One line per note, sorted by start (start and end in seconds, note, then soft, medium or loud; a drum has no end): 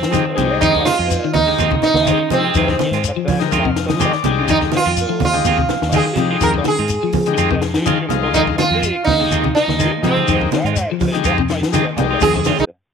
0.00 0.21 F3 medium
0.00 0.35 C4 medium
0.00 snare medium
0.00 closed hi-hat soft
0.12 0.25 D#3 medium
0.12 0.32 D#3 medium
0.12 0.25 G#3 medium
0.12 0.24 G#3 medium
0.12 0.24 C4 medium
0.12 0.25 D#4 medium
0.12 0.24 F4 medium
0.12 0.26 G4 medium
0.12 closed hi-hat medium
0.12 high conga medium
0.12 shekere medium
0.25 muted clean electric guitar stroke soft
0.36 0.62 C2 medium
0.36 0.56 C3 medium
0.36 0.82 G#3 medium
0.36 0.83 D#4 medium
0.36 0.83 G4 loud
0.36 muted clean electric guitar stroke soft
0.36 closed hi-hat soft
0.36 high conga medium
0.36 low conga medium
0.36 shekere soft
0.49 0.60 G#3 soft
0.49 0.60 C4 soft
0.49 muted clean electric guitar stroke medium
0.61 0.90 F2 loud
0.61 0.74 D#3 medium
0.61 0.72 D#3 medium
0.61 0.73 C4 medium
0.61 0.86 D#4 loud
0.61 0.73 F4 medium
0.61 muted clean electric guitar stroke medium
0.61 kick medium
0.61 closed hi-hat medium
0.61 shekere medium
0.74 0.84 D3 medium
0.74 muted clean electric guitar stroke soft
0.74 kick medium
0.85 1.31 F4 loud
0.85 muted clean electric guitar stroke soft
0.85 snare medium
0.85 closed hi-hat soft
0.85 high conga medium
0.85 shekere soft
0.98 1.17 F2 medium
0.98 1.09 G#3 soft
0.98 1.09 F4 medium
1.10 muted clean electric guitar stroke soft
1.10 closed hi-hat medium
1.10 shekere medium
1.24 1.41 D#3 medium
1.33 1.53 D#2 medium
1.33 1.82 D#4 medium
1.33 kick medium
1.33 open hi-hat medium
1.33 high conga medium
1.33 low conga medium
1.33 shekere soft
1.46 1.65 D3 medium
1.46 1.75 G#3 medium
1.46 1.75 D#4 medium
1.46 1.76 G4 medium
1.46 muted clean electric guitar stroke soft
1.58 1.77 D#2 medium
1.58 1.71 D#3 medium
1.58 1.71 G#3 medium
1.58 1.71 C4 medium
1.58 1.71 F4 medium
1.58 closed hi-hat medium
1.58 low conga medium
1.58 shekere medium
1.71 1.89 C3 medium
1.71 muted clean electric guitar stroke soft
1.71 kick medium
1.71 high conga medium
1.82 2.28 D#4 medium
1.82 muted clean electric guitar stroke soft
1.82 snare medium
1.82 closed hi-hat soft
1.82 low conga medium
1.82 shekere soft
1.94 2.13 D#2 medium
1.94 snare medium
1.94 high conga medium
2.05 2.20 D#3 medium
2.05 2.25 D#3 medium
2.05 2.19 G#3 medium
2.05 2.20 G#3 medium
2.05 2.20 C4 medium
2.05 2.19 D#4 medium
2.05 2.19 F4 medium
2.05 2.19 G4 medium
2.05 closed hi-hat medium
2.05 high conga medium
2.05 shekere medium
2.21 muted clean electric guitar stroke soft
2.30 2.49 C3 medium
2.30 2.49 F3 medium
2.30 2.77 G#3 medium
2.30 2.77 C4 medium
2.30 2.77 D#4 medium
2.30 2.78 G4 medium
2.30 muted clean electric guitar stroke soft
2.30 closed hi-hat soft
2.30 high conga medium
2.30 low conga medium
2.30 shekere soft
2.44 2.56 G#3 soft
2.44 2.56 C4 soft
2.44 2.55 F4 soft
2.54 2.74 F2 medium
2.54 2.65 D#3 medium
2.54 2.69 D#3 medium
2.54 2.69 G#3 medium
2.54 2.69 C4 medium
2.54 2.69 F4 medium
2.54 kick medium
2.54 closed hi-hat medium
2.54 shekere medium
2.68 2.76 D3 medium
2.68 muted clean electric guitar stroke soft
2.68 kick medium
2.68 snare soft
2.79 2.97 D#3 medium
2.79 muted clean electric guitar stroke soft
2.79 snare medium
2.79 closed hi-hat medium
2.79 high conga medium
2.79 shekere soft
2.91 3.10 G#2 medium
2.91 3.04 G#3 soft
2.91 3.04 C4 medium
2.91 3.04 F4 medium
2.91 snare soft
2.91 closed hi-hat soft
3.04 muted clean electric guitar stroke soft
3.04 closed hi-hat medium
3.04 shekere medium
3.16 3.34 F3 medium
3.27 3.46 F3 medium
3.27 3.40 G#5 medium
3.27 kick medium
3.27 open hi-hat medium
3.27 high conga medium
3.27 low conga medium
3.27 shekere soft
3.39 3.59 D3 medium
3.39 3.68 G#3 medium
3.39 3.68 D#4 medium
3.39 3.69 A#4 medium
3.39 3.51 G5 medium
3.39 muted clean electric guitar stroke soft
3.39 snare soft
3.39 closed hi-hat medium
3.51 3.91 F2 medium
3.51 3.65 D#3 medium
3.51 3.65 G#3 medium
3.51 3.65 C4 medium
3.51 3.64 F4 medium
3.51 3.86 F5 medium
3.51 kick medium
3.51 closed hi-hat medium
3.51 shekere medium
3.65 3.83 C3 medium
3.65 muted clean electric guitar stroke soft
3.65 kick medium
3.76 muted clean electric guitar stroke soft
3.76 snare medium
3.76 closed hi-hat soft
3.76 shekere soft
3.89 4.08 F3 medium
3.89 3.99 D#5 medium
3.89 snare medium
3.89 closed hi-hat medium
3.89 high conga medium
3.99 4.13 D#3 medium
3.99 4.18 D#3 medium
3.99 4.12 G#3 medium
3.99 4.13 G#3 medium
3.99 4.13 C4 medium
3.99 4.12 D#4 medium
3.99 4.12 F4 medium
3.99 4.13 G4 loud
3.99 4.45 D5 medium
3.99 closed hi-hat medium
3.99 high conga medium
3.99 shekere medium
4.13 muted clean electric guitar stroke soft
4.13 snare soft
4.24 4.49 C2 medium
4.24 4.43 C3 medium
4.24 4.70 G#3 medium
4.24 4.71 D#4 medium
4.24 4.71 G4 medium
4.24 muted clean electric guitar stroke soft
4.24 closed hi-hat medium
4.24 high conga medium
4.24 low conga medium
4.24 shekere soft
4.39 4.48 G#3 soft
4.39 4.48 C4 soft
4.39 4.49 F4 soft
4.48 4.77 F2 loud
4.48 4.62 D#3 medium
4.48 4.58 D#3 medium
4.48 4.62 G#3 medium
4.48 4.62 C4 medium
4.48 4.57 D#4 medium
4.48 4.61 F4 medium
4.48 kick medium
4.48 closed hi-hat medium
4.48 shekere medium
4.61 4.70 D3 medium
4.61 muted clean electric guitar stroke soft
4.61 kick medium
4.61 snare soft
4.72 4.91 D#3 medium
4.72 muted clean electric guitar stroke soft
4.72 snare medium
4.72 closed hi-hat soft
4.72 high conga medium
4.72 shekere soft
4.77 5.24 F4 medium
4.86 5.04 F2 medium
4.86 4.97 C4 soft
4.86 4.97 F4 soft
4.86 muted clean electric guitar stroke soft
4.96 muted clean electric guitar stroke soft
4.96 closed hi-hat medium
4.96 shekere medium
5.09 5.27 F3 medium
5.20 5.39 D#2 medium
5.20 kick medium
5.20 open hi-hat medium
5.20 high conga medium
5.20 low conga medium
5.20 shekere soft
5.25 5.68 F4 medium
5.33 5.52 D3 medium
5.33 5.62 G#3 medium
5.33 5.62 D#4 medium
5.33 5.62 G4 medium
5.33 muted clean electric guitar stroke soft
5.45 5.64 D#2 medium
5.45 5.59 D#3 medium
5.45 5.58 G#3 medium
5.45 5.57 C4 medium
5.45 5.57 F4 medium
5.45 closed hi-hat medium
5.45 low conga medium
5.45 shekere medium
5.58 5.76 C3 medium
5.58 muted clean electric guitar stroke soft
5.58 kick medium
5.69 muted clean electric guitar stroke soft
5.69 snare medium
5.69 closed hi-hat soft
5.69 low conga medium
5.69 shekere soft
5.82 6.01 D#2 medium
5.82 snare medium
5.92 6.11 D#3 medium
5.92 6.06 D#3 medium
5.92 6.05 G#3 medium
5.92 6.06 G#3 medium
5.92 6.05 C4 medium
5.92 6.06 D#4 medium
5.92 6.05 F4 medium
5.92 6.06 G4 medium
5.92 6.40 G#4 medium
5.92 closed hi-hat medium
5.92 high conga medium
5.92 shekere medium
6.06 muted clean electric guitar stroke soft
6.06 snare soft
6.16 6.35 C3 medium
6.16 6.36 F3 medium
6.16 6.63 G#3 medium
6.16 6.64 D#4 medium
6.16 6.64 G4 medium
6.16 muted clean electric guitar stroke soft
6.16 closed hi-hat soft
6.16 high conga medium
6.16 low conga medium
6.16 shekere soft
6.31 6.40 G#3 soft
6.31 6.41 F4 soft
6.31 muted clean electric guitar stroke soft
6.41 6.60 F2 medium
6.41 6.54 D#3 medium
6.41 6.51 D#3 medium
6.41 6.54 C4 medium
6.41 6.50 A#4 medium
6.41 muted clean electric guitar stroke medium
6.41 kick medium
6.41 closed hi-hat medium
6.41 shekere medium
6.54 6.63 D3 medium
6.54 muted clean electric guitar stroke soft
6.54 kick medium
6.64 6.83 D#3 medium
6.64 7.12 G#4 medium
6.64 muted clean electric guitar stroke soft
6.64 snare medium
6.64 closed hi-hat soft
6.64 high conga medium
6.64 shekere soft
6.77 6.97 G#2 medium
6.77 6.90 G#3 soft
6.77 6.90 C4 soft
6.77 6.90 F4 soft
6.77 closed hi-hat medium
6.88 muted clean electric guitar stroke soft
6.88 closed hi-hat medium
6.88 shekere medium
7.03 7.21 F3 medium
7.12 7.32 F3 medium
7.12 kick medium
7.12 open hi-hat medium
7.12 high conga medium
7.12 low conga medium
7.12 shekere soft
7.26 7.45 D3 medium
7.26 7.55 G#3 medium
7.26 7.56 D#4 medium
7.26 7.56 G4 medium
7.26 muted clean electric guitar stroke soft
7.26 closed hi-hat soft
7.37 7.76 F2 loud
7.37 7.51 D#3 medium
7.37 7.50 G#3 medium
7.37 7.50 C4 medium
7.37 7.50 F4 loud
7.37 closed hi-hat medium
7.37 shekere medium
7.51 7.69 C3 medium
7.51 muted clean electric guitar stroke soft
7.51 kick medium
7.62 muted clean electric guitar stroke soft
7.62 snare medium
7.62 closed hi-hat soft
7.62 shekere soft
7.74 7.94 F3 medium
7.74 snare medium
7.74 closed hi-hat medium
7.86 7.99 D#3 medium
7.86 8.05 D#3 medium
7.86 7.98 G#3 medium
7.86 7.99 G#3 medium
7.86 7.99 C4 medium
7.86 7.98 D#4 medium
7.86 7.99 F4 medium
7.86 7.99 F4 loud
7.86 closed hi-hat medium
7.86 high conga medium
7.86 shekere medium
8.00 muted clean electric guitar stroke soft
8.09 8.34 C2 medium
8.09 8.56 G#3 medium
8.09 8.56 D#4 medium
8.09 8.57 F4 medium
8.09 muted clean electric guitar stroke soft
8.09 closed hi-hat soft
8.09 high conga medium
8.09 low conga medium
8.09 shekere soft
8.23 8.34 G#3 soft
8.23 8.35 F4 medium
8.34 8.63 F2 loud
8.34 8.48 D#3 medium
8.34 8.46 D#3 medium
8.34 8.48 G#3 medium
8.34 8.48 C4 medium
8.34 8.41 D#4 medium
8.34 8.48 F4 medium
8.34 kick medium
8.34 closed hi-hat medium
8.34 shekere medium
8.47 8.57 D3 medium
8.47 muted clean electric guitar stroke soft
8.47 kick medium
8.58 8.78 D#3 medium
8.58 9.04 F4 loud
8.58 muted clean electric guitar stroke soft
8.58 snare medium
8.58 closed hi-hat soft
8.58 high conga medium
8.58 shekere soft
8.71 8.90 F2 medium
8.71 8.82 G#3 soft
8.71 8.83 C4 soft
8.71 8.83 F4 medium
8.83 muted clean electric guitar stroke soft
8.83 closed hi-hat medium
8.83 shekere medium
9.04 9.26 D#2 medium
9.04 9.51 D#4 medium
9.04 kick medium
9.04 open hi-hat medium
9.04 high conga medium
9.04 low conga medium
9.04 shekere soft
9.19 9.39 D3 medium
9.19 9.48 G#3 medium
9.19 9.49 D#4 medium
9.19 9.49 G4 medium
9.19 muted clean electric guitar stroke soft
9.31 9.50 D#2 medium
9.31 9.44 D#3 medium
9.31 9.45 G#3 medium
9.31 9.44 C4 medium
9.31 muted clean electric guitar stroke medium
9.31 closed hi-hat medium
9.31 shekere medium
9.44 9.63 C3 medium
9.44 muted clean electric guitar stroke soft
9.44 kick medium
9.44 high conga medium
9.55 10.00 D#4 medium
9.55 muted clean electric guitar stroke soft
9.55 snare medium
9.55 closed hi-hat soft
9.55 shekere soft
9.68 9.87 D#2 medium
9.68 snare medium
9.68 high conga medium
9.78 9.98 D#3 medium
9.78 9.91 G#3 medium
9.78 9.92 G#3 medium
9.78 9.92 C4 medium
9.78 9.92 D#4 medium
9.78 9.92 F4 medium
9.78 9.92 A#4 medium
9.78 snare soft
9.78 closed hi-hat medium
9.78 high conga medium
9.78 shekere medium
9.93 muted clean electric guitar stroke soft
10.02 10.22 C3 medium
10.02 10.22 F3 medium
10.02 10.49 G#3 medium
10.02 10.49 C4 medium
10.02 10.50 D#4 medium
10.02 10.50 G4 medium
10.02 muted clean electric guitar stroke soft
10.02 closed hi-hat soft
10.02 high conga medium
10.02 low conga medium
10.02 shekere soft
10.17 10.27 G#3 soft
10.17 10.27 C4 soft
10.17 10.28 F4 soft
10.17 high conga medium
10.28 10.47 F2 medium
10.28 10.41 D#3 medium
10.28 10.38 D#3 medium
10.28 10.41 G#3 medium
10.28 10.41 C4 medium
10.28 10.41 F4 medium
10.28 kick medium
10.28 closed hi-hat medium
10.28 shekere medium
10.41 10.51 D3 medium
10.41 muted clean electric guitar stroke soft
10.41 kick medium
10.51 10.71 D#3 medium
10.51 muted clean electric guitar stroke soft
10.51 snare medium
10.51 closed hi-hat soft
10.51 high conga medium
10.51 shekere soft
10.64 10.83 G#2 medium
10.64 10.76 G#3 soft
10.64 10.76 C4 soft
10.64 10.76 F4 medium
10.64 closed hi-hat soft
10.76 muted clean electric guitar stroke soft
10.76 closed hi-hat medium
10.76 shekere medium
10.91 11.08 F3 medium
11.00 11.19 F3 medium
11.00 kick medium
11.00 open hi-hat medium
11.00 high conga medium
11.00 low conga medium
11.00 shekere soft
11.12 11.33 D3 medium
11.12 11.41 G#3 medium
11.12 11.42 D#4 medium
11.12 11.42 G4 medium
11.12 muted clean electric guitar stroke soft
11.12 closed hi-hat medium
11.24 11.63 F2 medium
11.24 11.38 G#3 medium
11.24 11.38 C4 medium
11.24 11.37 F4 loud
11.24 muted clean electric guitar stroke medium
11.24 kick medium
11.24 closed hi-hat medium
11.24 shekere medium
11.38 11.56 C3 medium
11.38 muted clean electric guitar stroke soft
11.38 kick medium
11.49 muted clean electric guitar stroke soft
11.49 snare medium
11.49 closed hi-hat soft
11.49 shekere soft
11.61 11.80 F3 medium
11.61 snare medium
11.61 closed hi-hat medium
11.72 11.86 D#3 medium
11.72 11.92 D#3 medium
11.72 11.85 G#3 medium
11.72 11.86 G#3 medium
11.72 11.86 C4 medium
11.72 11.85 D#4 medium
11.72 11.85 F4 medium
11.72 11.86 G4 loud
11.72 closed hi-hat medium
11.72 high conga medium
11.72 shekere medium
11.86 muted clean electric guitar stroke soft
11.96 12.15 C2 medium
11.96 12.16 C3 medium
11.96 12.22 G#3 medium
11.96 12.22 D#4 medium
11.96 12.23 G4 medium
11.96 muted clean electric guitar stroke soft
11.96 closed hi-hat medium
11.96 high conga medium
11.96 low conga medium
11.96 shekere soft
12.10 12.20 G#3 soft
12.10 12.21 C4 medium
12.10 12.21 F4 medium
12.21 12.50 F2 loud
12.21 12.34 D#3 medium
12.21 12.32 D#3 medium
12.21 12.34 G#3 medium
12.21 12.56 G#3 medium
12.21 12.34 C4 medium
12.21 12.33 F4 medium
12.21 12.60 G#4 loud
12.21 kick medium
12.21 crash medium
12.21 low conga medium
12.21 shekere medium
12.34 12.44 D3 medium
12.34 muted clean electric guitar stroke soft
12.34 kick medium
12.34 shekere soft
12.44 12.59 D#3 medium
12.44 12.58 C4 medium
12.44 12.58 F4 medium
12.44 muted clean electric guitar stroke medium
12.44 snare medium
12.44 closed hi-hat medium
12.44 high conga medium
12.44 shekere medium
12.48 12.65 D#3 medium
12.58 12.66 C2 medium
12.58 12.65 D#3 medium
12.58 12.65 D#4 medium
12.58 muted clean electric guitar stroke soft
12.58 snare soft
12.58 shekere soft